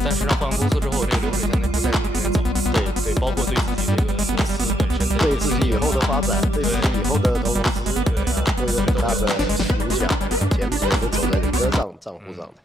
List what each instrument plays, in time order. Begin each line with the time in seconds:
Already playing: synth drone G3 F4
0.00 analog synth bass G1, acid bass B3, closed hi-hat
0.11 analog synth bass G1, acid bass G3, open hi-hat
0.21 analog synth bass G1, acid bass G#3, closed hi-hat
0.31 acid bass B3, kick, clap, closed hi-hat
0.41 analog synth bass G1, acid bass G3, closed hi-hat
0.51 analog synth bass G1, acid bass G#3, open hi-hat
0.62 analog synth bass G2, acid bass B3, closed hi-hat
0.72 acid bass G3, kick, closed hi-hat
0.82 analog synth bass G1, acid bass G#3, closed hi-hat
0.92 analog synth bass G1, acid bass B3, open hi-hat
1.02 analog synth bass G1, acid bass G3, closed hi-hat
1.13 acid bass G#3, kick, clap, open hi-hat
1.23 analog synth bass G1, acid bass B3, closed hi-hat
1.33 analog synth bass G1, acid bass G3, open hi-hat
1.43 analog synth bass G1, acid bass G#3, closed hi-hat
1.53 acid bass B3, kick, closed hi-hat
1.64 analog synth bass C2, acid bass G3, closed hi-hat
1.74 analog synth bass C2, acid bass G#3, open hi-hat
1.84 analog synth bass C2, acid bass B3, closed hi-hat
1.94 acid bass G3, kick, clap, closed hi-hat
2.04 analog synth bass G1, acid bass G#3, closed hi-hat
2.15 analog synth bass G1, acid bass B3, open hi-hat
2.25 analog synth bass G1, acid bass G3, closed hi-hat
2.35 acid bass G#3, kick, closed hi-hat
2.45 analog synth bass B1, acid bass B3, closed hi-hat
2.55 analog synth bass B1, acid bass B3, open hi-hat
2.66 analog synth bass B1, acid bass B3, closed hi-hat
2.76 acid bass D4, kick, clap, closed hi-hat
2.86 analog synth bass G1, acid bass G3, closed hi-hat
2.96 analog synth bass G1, acid bass B3, open hi-hat
3.06 analog synth bass G1, open hi-hat
3.17 acid bass G3, synth drone G4, kick
3.27 analog synth bass G1, acid bass G3, closed hi-hat
3.37 analog synth bass G1, acid bass B3, open hi-hat
3.47 analog synth bass G1, acid bass G3, closed hi-hat
3.57 acid bass G#3, kick, clap, closed hi-hat
3.68 analog synth bass G1, acid bass B3, closed hi-hat
3.78 analog synth bass G1, acid bass G3, open hi-hat
3.88 analog synth bass G2, acid bass G3, closed hi-hat
3.98 acid bass B3, kick, closed hi-hat
4.08 analog synth bass G1, acid bass G3, closed hi-hat
4.19 analog synth bass G1, acid bass G#3, open hi-hat
4.29 analog synth bass G1, acid bass B3, closed hi-hat
4.39 acid bass G3, kick, clap, open hi-hat
4.49 analog synth bass G1, acid bass G3, closed hi-hat
4.60 analog synth bass G1, acid bass B3, open hi-hat
4.70 analog synth bass G1, acid bass G3, closed hi-hat
4.80 acid bass G#3, kick, closed hi-hat
4.90 analog synth bass C2, acid bass B3, closed hi-hat
5.00 analog synth bass C2, acid bass G3, open hi-hat
5.11 analog synth bass C2, acid bass G3, closed hi-hat
5.21 acid bass B3, kick, clap, closed hi-hat
5.31 analog synth bass G1, acid bass G3, closed hi-hat
5.41 analog synth bass G1, acid bass G#3, open hi-hat
5.51 analog synth bass G1, acid bass B3, closed hi-hat
5.62 acid bass G3, kick, closed hi-hat
5.72 analog synth bass B1, acid bass G3, closed hi-hat
5.82 analog synth bass B1, acid bass B3, open hi-hat
5.92 analog synth bass B1, acid bass G3, closed hi-hat
6.02 acid bass G#3, kick, clap, closed hi-hat
6.13 analog synth bass G1, acid bass B3, closed hi-hat
6.23 analog synth bass G1, acid bass G3, open hi-hat
6.33 analog synth bass G1, acid bass G3, open hi-hat
6.43 acid bass B3, synth drone B4, kick, closed hi-hat
6.53 analog synth bass G1, acid bass G3, closed hi-hat
6.64 analog synth bass G1, acid bass G#3, open hi-hat
6.74 analog synth bass G1, acid bass B3, closed hi-hat
6.84 acid bass G3, kick, clap, closed hi-hat
6.94 analog synth bass G1, acid bass G3, closed hi-hat
7.04 analog synth bass G1, acid bass B3, open hi-hat
7.15 analog synth bass G2, acid bass G3, closed hi-hat
7.25 acid bass G#3, kick, closed hi-hat
7.35 analog synth bass G1, acid bass B3, closed hi-hat
7.45 analog synth bass G1, acid bass G3, open hi-hat
7.55 analog synth bass G1, acid bass G3, closed hi-hat
7.66 acid bass B3, kick, clap, open hi-hat
7.76 analog synth bass G1, acid bass G3, closed hi-hat
7.86 analog synth bass G1, acid bass G#3, open hi-hat
7.96 analog synth bass G1, acid bass B3, closed hi-hat
8.06 acid bass G3, kick, closed hi-hat
8.17 analog synth bass C2, acid bass G3, closed hi-hat
8.27 analog synth bass C2, acid bass B3, open hi-hat
8.37 analog synth bass C2, acid bass G3, closed hi-hat
8.47 acid bass G#3, kick, clap, closed hi-hat
8.57 analog synth bass G1, acid bass B3, closed hi-hat
8.68 analog synth bass G1, acid bass G3, open hi-hat
8.78 analog synth bass G1, acid bass G3, closed hi-hat
8.88 acid bass B3, kick, closed hi-hat
8.98 analog synth bass B1, acid bass G3, clap, closed hi-hat
9.08 analog synth bass F1, acid bass G3, open hi-hat
9.19 analog synth bass F1, closed hi-hat
9.29 acid bass G3, snare, clap, closed hi-hat
9.39 analog synth bass G1, acid bass D4, snare, closed hi-hat
9.49 analog synth bass G1, acid bass G#3, open hi-hat
9.59 analog synth bass G1, acid bass G3, snare
9.70 synth drone G3 G4, acid bass B3, digital synth lead C5, kick
9.80 analog synth bass G1, acid bass G3, digital synth lead D4, closed hi-hat
9.90 analog synth bass G1, acid bass G#3, digital synth lead G4, open hi-hat
10.00 analog synth bass G1, acid bass B3, digital synth lead D4, closed hi-hat
10.11 acid bass D4, digital synth lead D4, kick, clap, closed hi-hat
10.21 analog synth bass G1, acid bass G3, digital synth lead D4, closed hi-hat
10.31 analog synth bass G1, acid bass B3, digital synth lead B4, open hi-hat
10.41 analog synth bass G2, acid bass G3, digital synth lead D4, closed hi-hat
10.51 acid bass G#3, digital synth lead D4, kick, closed hi-hat
10.62 analog synth bass G1, acid bass B3, closed hi-hat
10.72 analog synth bass G1, acid bass D4, digital synth lead D4, open hi-hat
10.82 analog synth bass G1, acid bass G3, digital synth lead C5, closed hi-hat
10.92 acid bass B3, digital synth lead D4, kick, clap, open hi-hat
11.02 analog synth bass G1, acid bass G3, digital synth lead D4, closed hi-hat
11.13 analog synth bass G1, acid bass G#3, digital synth lead C5, open hi-hat
11.23 analog synth bass G1, acid bass B3, digital synth lead D4, closed hi-hat
11.33 acid bass D4, digital synth lead D#5, kick, closed hi-hat
11.43 analog synth bass C2, acid bass G3, digital synth lead D4, closed hi-hat
11.53 analog synth bass C2, acid bass B3, digital synth lead D5, open hi-hat
11.64 analog synth bass C2, acid bass G3, digital synth lead D4, closed hi-hat
11.74 acid bass G#3, digital synth lead D4, kick, clap, closed hi-hat